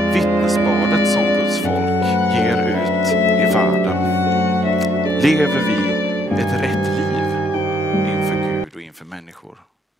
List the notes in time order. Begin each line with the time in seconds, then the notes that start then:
Already playing: F2 G#3 F4 D5
0.19 D4 C5 D5
0.56 D4 D5
0.92 G#3 D5
1.27 D4 D5
1.64 F#2 F#3 A4 F#5
2.01 A3 B4 C5
2.38 D4 A4 C5
2.74 D4 B4 C5 E5
3.11 A3 A4 C5
3.49 D4 G4 C5
3.87 F#2 F#4 F#5
4.26 A3 C5
4.65 D4 C5 E5
5.05 D4 A4 C5 D5
5.46 A3 B4
5.89 D4 A4 C5
6.31 G2 D#3 G4 G#5
6.73 G3 C5
7.14 D#4 C5
7.54 D#3 D#4 C5 G5
7.93 G3 C5
8.33 D#4 C5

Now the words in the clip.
Vittnesbadet som Guds folk ger ut i världen. Lever vi ett rätt liv inför Gud och inför människor?